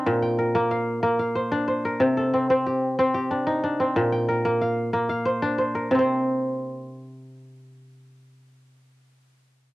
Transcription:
<<
  \new Staff \with { instrumentName = "Kora" } { \time 12/8 \key bes \major \tempo 4. = 123 <c' d'>8 g''8 bes'4 f''4. f''8 c''4 c''8 bes'8~ | bes'8 a'8 c'4 g'4. g'8 d'4 d'8 c'8~ | c'8 g''8 bes'4 f''4. f''8 c''4 c''8 bes'8~ | bes'8 r1 r4. |
r1. | }
  \new Staff \with { instrumentName = "Kora" } { \time 12/8 \key bes \major bes,4 r8 bes4 r8 bes4 r8 d'4 r8 | c4 r8 c'4 r8 c'4 r8 ees'4 r8 | bes,4 r8 bes4 r8 bes4 r8 d'4 r8 | <c c' c''>1.~ |
<c c' c''>1. | }
>>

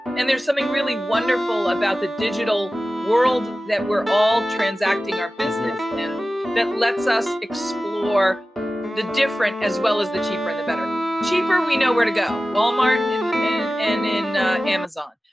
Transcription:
<<
  \new Staff \with { instrumentName = "Tenor saxophone" } { \time 4/4 \key a \minor \tempo 4 = 113 r4 d'4 f'4. d'8 | d'4 e'2 r8 a'8~ | a'8 a'8 g'8 a'8 a'8. e'8. g'8 | f'8 g'4 f'8 e'4 d'8. r16 |
r8 a4. c'8 d'8 d'4 | e'2. gis'8 gis'8 | a'8. f'16 e'8 d'8 e'8. d'16 c'8 d'8 | }
  \new Staff \with { instrumentName = "Grand piano" } { \time 4/4 \key a \minor <b d' f'>8 r8 <b d' f'>8 r8 <b d' f'>8 r8 <b d' f'>8 r8 | <gis b e'>8 r8 <gis b e'>8 r8 <gis b e'>8 r8 <gis b d'>8 r8 | <a c' e'>8 r8 <a c' e'>8 r8 <a c' e'>8 r8 <a c' d'>8 r8 | <b d' f'>8 r8 <b d' f'>8 r8 <b d' f'>8 r8 <b d' f'>8 r8 |
<a d' f'>8 r8 <a d' f'>8 r8 <a d' f'>8 r8 <a d' f'>8 r8 | <gis b e'>8 r8 <gis b e'>8 r8 <gis b e'>8 e''8 <gis b e' gis''>8 c'''8 | <a b c'>8 r8 <a b c'>8 r8 <a b c'>8 r8 <a b c'>8 r8 | }
>>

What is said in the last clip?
And there's something really wonderful about the digital world that we're all transacting our mm-hmm. business mm-hmm. in that lets us explore the different as well as the cheaper and the better. Cheaper, we know where to go. Walmart in, in and in uh, Amazon.